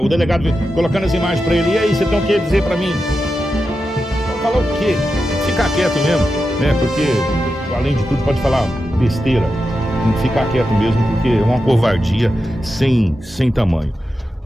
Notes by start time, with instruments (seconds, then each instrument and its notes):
Already playing: trombone section C3, french horn section C4, viola section C4, violin section C5, flute section C5
0.01 timpani E2, cello section E2, taiko high
0.08 timpani E2
0.15 double bass section E1, timpani E2, cello section E2, taiko low-mid
0.23 timpani E2
0.30 timpani E2, cello section E2, taiko low
0.38 timpani E2
0.46 double bass section A1, timpani A2, cello section A2, trombone section E3 C4, viola section A3 E4, french horn section E4, violin section E5, trumpet E5, flute section E5, taiko
0.60 cello section A2, viola section E4 C5
0.75 double bass section A1, cello section A2, viola section C4 A4
0.90 cello section A2, viola section E4 C5, taiko mid
1.04 double bass section A1, cello section A2, viola section A3 E4, violin section A4, taiko
1.20 cello section A2, viola section E4 C5
1.33 double bass section A1, cello section A2, viola section C4 A4
1.48 cello section A2, viola section A3 E4, taiko
1.63 double bass section A1, cello section A2, viola section E4 C5, violin section C5
1.78 cello section A2, viola section C4 A4
1.92 double bass section A1, cello section A2, viola section E4 C5, taiko mid
2.06 cello section A2, viola section A3 E4, taiko
2.20 double bass section A1, cello section A2, viola section E4 C5
2.36 cello section A2, viola section C4 A4
2.50 double bass section D2, cello section D2, trombone section F3 A3, viola section A3 D4, french horn section D4, violin section B4 D5, trumpet D5, flute section D5, taiko
2.65 cello section D2, viola section F4 A4
2.78 double bass section D2, cello section D2, viola section D4 F4
2.93 cello section D2, viola section F4 A4, taiko mid
3.07 cello section D2, double bass section D2, viola section A3 D4, violin section A4, taiko
3.22 cello section D2, viola section F4 A4
3.37 double bass section D2, cello section D2, viola section D4 F4, violin section G4
3.51 cello section D2, viola section A3 D4, taiko
3.66 double bass section D2, cello section D2, french horn section A3, violin section F4 A4, viola section F4 A4, trumpet A4, flute section A4
3.81 cello section D2, viola section D4 F4
3.95 double bass section D2, cello section D2, viola section F4 A4, violin section A4, taiko mid
4.11 cello section D2, viola section A3 D4, taiko
4.25 double bass section D2, cello section D2, viola section F4 A4, violin section B4
4.39 cello section D2, viola section D4 F4
4.54 double bass section F1, cello section F2, trombone section G3, viola section C4 F4, french horn section D4, violin section A4 D5, trumpet D5, flute section D5, taiko
4.69 cello section F2, viola section G4 A4
4.84 double bass section F1, cello section F2, viola section F4 G4, violin section C5
4.99 cello section F2, viola section G4 A4, taiko mid
5.13 double bass section F1, cello section F2, viola section C4 F4, violin section B4, taiko
5.29 cello section F2, viola section G4 A4
5.43 double bass section F1, cello section F2, viola section F4 G4, violin section A4
5.58 cello section F2, viola section C4 F4, taiko
5.73 double bass section F1, cello section F2, viola section G4 A4, violin section G4
5.89 cello section F2, viola section F4 G4
6.04 double bass section F1, cello section F2, viola section G4 A4, violin section A4, taiko mid
6.19 cello section F2, viola section C4 F4, taiko
6.34 double bass section F1, cello section F2, viola section G4 A4, violin section B4
6.50 cello section F2, viola section F4 G4
6.65 double bass section E1, cello section E2, trombone section C4, viola section C4 E4, french horn section C4, trumpet C5, violin section C5, flute section C5, taiko
6.75 timpani E2
6.81 cello section E2, timpani E2, viola section G4 C5
6.90 timpani E2
6.96 double bass section E1, cello section E2, timpani E2, viola section E4 G4, violin section A4
7.06 timpani E2
7.12 cello section E2, timpani E2, viola section G4 C5, taiko mid
7.23 timpani E2
7.28 double bass section E1, cello section E2, timpani E2, viola section C4 E4, violin section G4, taiko
7.39 timpani E2
7.44 cello section E2, timpani E2, viola section G4 C5
7.56 timpani E2
7.61 double bass section E1, cello section E2, timpani E2, viola section E4 G4
7.72 timpani E2
7.76 cello section E2, viola section C4 E4, taiko
7.81 timpani E2
7.90 double bass section E1, timpani E2, french horn section G3, violin section G4 B4, flute section G4, trumpet G4
7.94 cello section E2, viola section G4 C5
7.98 timpani E2
8.07 timpani E2, cello section E2, viola section E4 G4
8.15 timpani E2
8.23 double bass section E1, timpani E2, taiko mid
8.27 cello section E2, viola section G4 C5, violin section C5
8.32 timpani E2
8.41 timpani E2, cello section E2, viola section C4 E4, taiko
8.49 timpani E2
8.58 double bass section E1, timpani E2, cello section E2, viola section G4 C5
8.66 timpani E2
8.75 timpani E2, cello section E2, viola section E4 G4, taiko rim
8.83 timpani E2
8.92 double bass section A1, timpani A2, cello section A2, trombone section E3 C4, french horn section A3, viola section C4 E4, trumpet A4, violin section C5 A5, flute section A5, taiko low
9.01 timpani A2
9.08 timpani A2
9.15 timpani A2
9.22 timpani A2
9.29 timpani A2
9.36 timpani A2
9.44 timpani A2
9.51 timpani A2
9.58 timpani A2
9.65 timpani A2
9.72 timpani A2
9.79 timpani A2
9.86 timpani A2
9.94 timpani A2
10.01 timpani A2
10.08 timpani A2
10.15 timpani A2
10.23 timpani A2
10.30 timpani A2
10.38 timpani A2
10.45 timpani A2
10.53 timpani A2
10.60 timpani A2
10.67 timpani A2
10.74 timpani A2
10.81 timpani A2
10.87 timpani A2
10.94 timpani A2
11.01 timpani A2
11.08 timpani A2
11.15 timpani A2
11.22 timpani A2
11.29 timpani A2
11.36 timpani A2
11.43 timpani A2
11.49 timpani A2
11.56 timpani A2
11.63 timpani A2
11.70 timpani A2
11.77 timpani A2
11.84 timpani A2
11.91 timpani A2
11.98 timpani A2
12.05 timpani A2
12.12 timpani A2
12.19 timpani A2
12.26 timpani A2
12.33 timpani A2
12.40 timpani A2
12.47 timpani A2
12.55 timpani A2
12.61 timpani A2
12.68 timpani A2
12.77 timpani A2
12.83 timpani A2